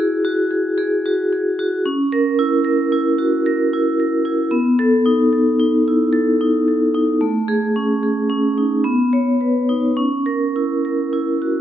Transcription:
0, 0, Header, 1, 2, 480
1, 0, Start_track
1, 0, Key_signature, 4, "minor"
1, 0, Tempo, 533808
1, 1663, Time_signature, 5, 2, 24, 8
1, 4064, Tempo, 540054
1, 7904, Tempo, 575816
1, 10212, End_track
2, 0, Start_track
2, 0, Title_t, "Vibraphone"
2, 0, Program_c, 0, 11
2, 0, Control_c, 0, 64, 127
2, 0, Note_on_c, 0, 64, 54
2, 0, Note_on_c, 0, 66, 46
2, 0, Note_on_c, 0, 68, 50
2, 129, Note_off_c, 0, 66, 0
2, 222, Note_on_c, 0, 66, 50
2, 367, Note_off_c, 0, 68, 0
2, 456, Note_on_c, 0, 68, 41
2, 606, Note_off_c, 0, 66, 0
2, 688, Note_off_c, 0, 68, 0
2, 699, Note_on_c, 0, 68, 57
2, 950, Note_on_c, 0, 66, 50
2, 1090, Note_off_c, 0, 68, 0
2, 1193, Note_on_c, 0, 68, 44
2, 1333, Note_off_c, 0, 66, 0
2, 1431, Note_on_c, 0, 66, 48
2, 1570, Note_off_c, 0, 68, 0
2, 1623, Note_off_c, 0, 64, 0
2, 1665, Note_off_c, 0, 66, 0
2, 1670, Note_on_c, 0, 61, 58
2, 1678, Control_c, 0, 64, 0
2, 1825, Control_c, 0, 64, 127
2, 1910, Note_on_c, 0, 70, 69
2, 2148, Note_on_c, 0, 64, 50
2, 2291, Note_off_c, 0, 70, 0
2, 2378, Note_on_c, 0, 70, 48
2, 2532, Note_off_c, 0, 64, 0
2, 2628, Note_on_c, 0, 64, 51
2, 2767, Note_off_c, 0, 70, 0
2, 2865, Note_on_c, 0, 66, 44
2, 3014, Note_off_c, 0, 64, 0
2, 3110, Note_off_c, 0, 66, 0
2, 3113, Note_on_c, 0, 70, 58
2, 3356, Note_on_c, 0, 64, 48
2, 3497, Note_off_c, 0, 70, 0
2, 3594, Note_on_c, 0, 70, 44
2, 3734, Note_off_c, 0, 64, 0
2, 3824, Note_on_c, 0, 64, 46
2, 3971, Note_off_c, 0, 70, 0
2, 4032, Note_off_c, 0, 61, 0
2, 4056, Note_on_c, 0, 59, 56
2, 4063, Note_off_c, 0, 64, 0
2, 4081, Control_c, 0, 64, 0
2, 4198, Control_c, 0, 64, 127
2, 4305, Note_on_c, 0, 69, 65
2, 4541, Note_on_c, 0, 63, 50
2, 4688, Note_off_c, 0, 69, 0
2, 4783, Note_on_c, 0, 69, 40
2, 4926, Note_off_c, 0, 63, 0
2, 5022, Note_on_c, 0, 63, 46
2, 5166, Note_off_c, 0, 69, 0
2, 5272, Note_on_c, 0, 64, 38
2, 5404, Note_off_c, 0, 63, 0
2, 5493, Note_on_c, 0, 69, 49
2, 5505, Note_off_c, 0, 64, 0
2, 5744, Note_on_c, 0, 63, 44
2, 5881, Note_off_c, 0, 69, 0
2, 5984, Note_on_c, 0, 69, 41
2, 6129, Note_off_c, 0, 63, 0
2, 6220, Note_on_c, 0, 63, 47
2, 6370, Note_off_c, 0, 69, 0
2, 6425, Note_off_c, 0, 59, 0
2, 6455, Note_on_c, 0, 57, 53
2, 6463, Note_off_c, 0, 63, 0
2, 6481, Control_c, 0, 64, 0
2, 6641, Control_c, 0, 64, 127
2, 6697, Note_on_c, 0, 68, 60
2, 6944, Note_on_c, 0, 61, 44
2, 7081, Note_off_c, 0, 68, 0
2, 7183, Note_on_c, 0, 68, 39
2, 7325, Note_off_c, 0, 61, 0
2, 7421, Note_on_c, 0, 61, 48
2, 7565, Note_off_c, 0, 68, 0
2, 7672, Note_on_c, 0, 63, 39
2, 7807, Note_off_c, 0, 61, 0
2, 7864, Note_off_c, 0, 57, 0
2, 7906, Note_on_c, 0, 59, 56
2, 7909, Note_off_c, 0, 63, 0
2, 7919, Control_c, 0, 64, 0
2, 8050, Control_c, 0, 64, 127
2, 8146, Note_on_c, 0, 73, 50
2, 8377, Note_on_c, 0, 71, 37
2, 8516, Note_off_c, 0, 73, 0
2, 8614, Note_on_c, 0, 63, 41
2, 8753, Note_off_c, 0, 71, 0
2, 8819, Note_off_c, 0, 59, 0
2, 8845, Note_on_c, 0, 61, 48
2, 8850, Note_off_c, 0, 63, 0
2, 8862, Control_c, 0, 64, 0
2, 8984, Control_c, 0, 64, 127
2, 9088, Note_on_c, 0, 70, 53
2, 9338, Note_on_c, 0, 64, 41
2, 9476, Note_off_c, 0, 70, 0
2, 9580, Note_on_c, 0, 70, 37
2, 9722, Note_off_c, 0, 64, 0
2, 9813, Note_on_c, 0, 64, 41
2, 9967, Note_off_c, 0, 70, 0
2, 10053, Note_on_c, 0, 66, 36
2, 10207, Note_off_c, 0, 64, 0
2, 10212, Note_off_c, 0, 61, 0
2, 10212, Note_off_c, 0, 66, 0
2, 10212, End_track
0, 0, End_of_file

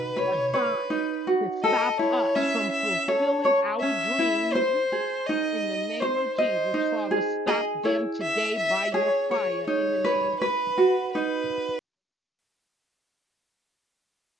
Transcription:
0, 0, Header, 1, 3, 480
1, 0, Start_track
1, 0, Key_signature, 4, "minor"
1, 0, Tempo, 730816
1, 1072, Time_signature, 4, 2, 24, 8
1, 7744, End_track
2, 0, Start_track
2, 0, Title_t, "Violin"
2, 0, Program_c, 0, 40
2, 0, Note_on_c, 0, 71, 77
2, 121, Note_on_c, 0, 73, 85
2, 131, Note_off_c, 0, 71, 0
2, 356, Note_on_c, 0, 71, 71
2, 366, Note_off_c, 0, 73, 0
2, 834, Note_off_c, 0, 71, 0
2, 1072, Note_on_c, 0, 75, 79
2, 1295, Note_off_c, 0, 75, 0
2, 1313, Note_on_c, 0, 73, 79
2, 1546, Note_on_c, 0, 76, 87
2, 1556, Note_off_c, 0, 73, 0
2, 1778, Note_off_c, 0, 76, 0
2, 1782, Note_on_c, 0, 76, 94
2, 2027, Note_on_c, 0, 73, 82
2, 2037, Note_off_c, 0, 76, 0
2, 2249, Note_off_c, 0, 73, 0
2, 2253, Note_on_c, 0, 73, 78
2, 2365, Note_off_c, 0, 73, 0
2, 2497, Note_on_c, 0, 76, 91
2, 2971, Note_on_c, 0, 72, 79
2, 2981, Note_off_c, 0, 76, 0
2, 3458, Note_on_c, 0, 75, 81
2, 3468, Note_off_c, 0, 72, 0
2, 3944, Note_on_c, 0, 72, 69
2, 3954, Note_off_c, 0, 75, 0
2, 4183, Note_off_c, 0, 72, 0
2, 4187, Note_on_c, 0, 72, 75
2, 4642, Note_off_c, 0, 72, 0
2, 4911, Note_on_c, 0, 75, 79
2, 5019, Note_off_c, 0, 75, 0
2, 5149, Note_on_c, 0, 73, 74
2, 5257, Note_off_c, 0, 73, 0
2, 5397, Note_on_c, 0, 76, 89
2, 5617, Note_off_c, 0, 76, 0
2, 5633, Note_on_c, 0, 76, 94
2, 5855, Note_off_c, 0, 76, 0
2, 5874, Note_on_c, 0, 73, 86
2, 6096, Note_off_c, 0, 73, 0
2, 6117, Note_on_c, 0, 73, 83
2, 6337, Note_off_c, 0, 73, 0
2, 6347, Note_on_c, 0, 73, 84
2, 6803, Note_off_c, 0, 73, 0
2, 6833, Note_on_c, 0, 71, 83
2, 7287, Note_off_c, 0, 71, 0
2, 7307, Note_on_c, 0, 71, 84
2, 7744, Note_off_c, 0, 71, 0
2, 7744, End_track
3, 0, Start_track
3, 0, Title_t, "Ukulele"
3, 0, Program_c, 1, 24
3, 0, Note_on_c, 1, 63, 62
3, 0, Note_on_c, 1, 66, 47
3, 0, Note_on_c, 1, 71, 67
3, 101, Note_off_c, 1, 71, 0
3, 109, Note_on_c, 1, 71, 66
3, 352, Note_on_c, 1, 73, 58
3, 585, Note_off_c, 1, 63, 0
3, 592, Note_on_c, 1, 63, 55
3, 827, Note_off_c, 1, 66, 0
3, 835, Note_on_c, 1, 66, 54
3, 1071, Note_off_c, 1, 71, 0
3, 1075, Note_on_c, 1, 69, 73
3, 1120, Note_off_c, 1, 63, 0
3, 1122, Note_off_c, 1, 66, 0
3, 1309, Note_on_c, 1, 64, 52
3, 1549, Note_on_c, 1, 61, 58
3, 2015, Note_off_c, 1, 69, 0
3, 2023, Note_on_c, 1, 69, 66
3, 2263, Note_off_c, 1, 73, 0
3, 2265, Note_on_c, 1, 73, 62
3, 2501, Note_off_c, 1, 61, 0
3, 2509, Note_on_c, 1, 61, 58
3, 2742, Note_off_c, 1, 64, 0
3, 2750, Note_on_c, 1, 64, 54
3, 2987, Note_off_c, 1, 69, 0
3, 2990, Note_on_c, 1, 72, 69
3, 3036, Note_off_c, 1, 73, 0
3, 3038, Note_off_c, 1, 61, 0
3, 3039, Note_off_c, 1, 64, 0
3, 3233, Note_on_c, 1, 68, 47
3, 3475, Note_on_c, 1, 63, 55
3, 3946, Note_off_c, 1, 72, 0
3, 3954, Note_on_c, 1, 72, 67
3, 4193, Note_on_c, 1, 75, 62
3, 4423, Note_off_c, 1, 63, 0
3, 4426, Note_on_c, 1, 63, 56
3, 4667, Note_off_c, 1, 68, 0
3, 4670, Note_on_c, 1, 68, 57
3, 4906, Note_off_c, 1, 72, 0
3, 4908, Note_off_c, 1, 68, 0
3, 4908, Note_on_c, 1, 68, 69
3, 5154, Note_off_c, 1, 63, 0
3, 5156, Note_on_c, 1, 64, 47
3, 5176, Note_off_c, 1, 75, 0
3, 5864, Note_off_c, 1, 68, 0
3, 5871, Note_on_c, 1, 68, 73
3, 6115, Note_on_c, 1, 73, 58
3, 6351, Note_off_c, 1, 64, 0
3, 6354, Note_on_c, 1, 63, 54
3, 6591, Note_off_c, 1, 68, 0
3, 6598, Note_on_c, 1, 71, 69
3, 6835, Note_off_c, 1, 71, 0
3, 6841, Note_on_c, 1, 71, 68
3, 6861, Note_off_c, 1, 73, 0
3, 7078, Note_on_c, 1, 66, 52
3, 7321, Note_off_c, 1, 63, 0
3, 7324, Note_on_c, 1, 63, 59
3, 7744, Note_off_c, 1, 63, 0
3, 7744, Note_off_c, 1, 66, 0
3, 7744, Note_off_c, 1, 71, 0
3, 7744, End_track
0, 0, End_of_file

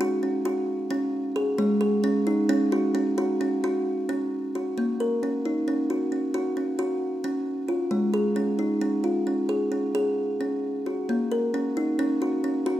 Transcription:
0, 0, Header, 1, 2, 480
1, 0, Start_track
1, 0, Key_signature, -6, "minor"
1, 0, Tempo, 451807
1, 959, Time_signature, 7, 3, 24, 8
1, 13597, End_track
2, 0, Start_track
2, 0, Title_t, "Kalimba"
2, 0, Program_c, 0, 108
2, 7, Note_on_c, 0, 66, 86
2, 178, Note_off_c, 0, 66, 0
2, 243, Note_on_c, 0, 61, 64
2, 415, Note_off_c, 0, 61, 0
2, 482, Note_on_c, 0, 66, 81
2, 828, Note_off_c, 0, 66, 0
2, 962, Note_on_c, 0, 61, 82
2, 1308, Note_off_c, 0, 61, 0
2, 1444, Note_on_c, 0, 68, 72
2, 1616, Note_off_c, 0, 68, 0
2, 1683, Note_on_c, 0, 56, 83
2, 1857, Note_off_c, 0, 56, 0
2, 1920, Note_on_c, 0, 68, 72
2, 2096, Note_off_c, 0, 68, 0
2, 2164, Note_on_c, 0, 61, 85
2, 2339, Note_off_c, 0, 61, 0
2, 2409, Note_on_c, 0, 63, 73
2, 2582, Note_off_c, 0, 63, 0
2, 2648, Note_on_c, 0, 61, 96
2, 2822, Note_off_c, 0, 61, 0
2, 2892, Note_on_c, 0, 66, 80
2, 3065, Note_off_c, 0, 66, 0
2, 3131, Note_on_c, 0, 61, 76
2, 3306, Note_off_c, 0, 61, 0
2, 3377, Note_on_c, 0, 66, 79
2, 3551, Note_off_c, 0, 66, 0
2, 3621, Note_on_c, 0, 61, 73
2, 3795, Note_off_c, 0, 61, 0
2, 3866, Note_on_c, 0, 66, 82
2, 4215, Note_off_c, 0, 66, 0
2, 4347, Note_on_c, 0, 61, 74
2, 4696, Note_off_c, 0, 61, 0
2, 4837, Note_on_c, 0, 66, 61
2, 5008, Note_off_c, 0, 66, 0
2, 5074, Note_on_c, 0, 58, 66
2, 5246, Note_off_c, 0, 58, 0
2, 5315, Note_on_c, 0, 70, 62
2, 5486, Note_off_c, 0, 70, 0
2, 5557, Note_on_c, 0, 61, 72
2, 5726, Note_off_c, 0, 61, 0
2, 5795, Note_on_c, 0, 63, 65
2, 5964, Note_off_c, 0, 63, 0
2, 6032, Note_on_c, 0, 61, 72
2, 6201, Note_off_c, 0, 61, 0
2, 6269, Note_on_c, 0, 66, 66
2, 6439, Note_off_c, 0, 66, 0
2, 6503, Note_on_c, 0, 61, 60
2, 6674, Note_off_c, 0, 61, 0
2, 6739, Note_on_c, 0, 66, 74
2, 6911, Note_off_c, 0, 66, 0
2, 6978, Note_on_c, 0, 61, 62
2, 7150, Note_off_c, 0, 61, 0
2, 7212, Note_on_c, 0, 66, 75
2, 7557, Note_off_c, 0, 66, 0
2, 7694, Note_on_c, 0, 61, 74
2, 8036, Note_off_c, 0, 61, 0
2, 8164, Note_on_c, 0, 65, 69
2, 8337, Note_off_c, 0, 65, 0
2, 8403, Note_on_c, 0, 56, 72
2, 8576, Note_off_c, 0, 56, 0
2, 8644, Note_on_c, 0, 68, 70
2, 8817, Note_off_c, 0, 68, 0
2, 8882, Note_on_c, 0, 61, 73
2, 9055, Note_off_c, 0, 61, 0
2, 9124, Note_on_c, 0, 63, 68
2, 9297, Note_off_c, 0, 63, 0
2, 9364, Note_on_c, 0, 61, 72
2, 9537, Note_off_c, 0, 61, 0
2, 9603, Note_on_c, 0, 65, 65
2, 9776, Note_off_c, 0, 65, 0
2, 9846, Note_on_c, 0, 61, 67
2, 10019, Note_off_c, 0, 61, 0
2, 10082, Note_on_c, 0, 68, 66
2, 10257, Note_off_c, 0, 68, 0
2, 10323, Note_on_c, 0, 61, 63
2, 10498, Note_off_c, 0, 61, 0
2, 10569, Note_on_c, 0, 68, 74
2, 10919, Note_off_c, 0, 68, 0
2, 11055, Note_on_c, 0, 61, 66
2, 11404, Note_off_c, 0, 61, 0
2, 11541, Note_on_c, 0, 66, 60
2, 11714, Note_off_c, 0, 66, 0
2, 11784, Note_on_c, 0, 58, 72
2, 11955, Note_off_c, 0, 58, 0
2, 12021, Note_on_c, 0, 70, 64
2, 12193, Note_off_c, 0, 70, 0
2, 12261, Note_on_c, 0, 61, 76
2, 12433, Note_off_c, 0, 61, 0
2, 12503, Note_on_c, 0, 63, 70
2, 12673, Note_off_c, 0, 63, 0
2, 12739, Note_on_c, 0, 61, 81
2, 12909, Note_off_c, 0, 61, 0
2, 12980, Note_on_c, 0, 66, 66
2, 13148, Note_off_c, 0, 66, 0
2, 13217, Note_on_c, 0, 61, 65
2, 13385, Note_off_c, 0, 61, 0
2, 13452, Note_on_c, 0, 66, 77
2, 13597, Note_off_c, 0, 66, 0
2, 13597, End_track
0, 0, End_of_file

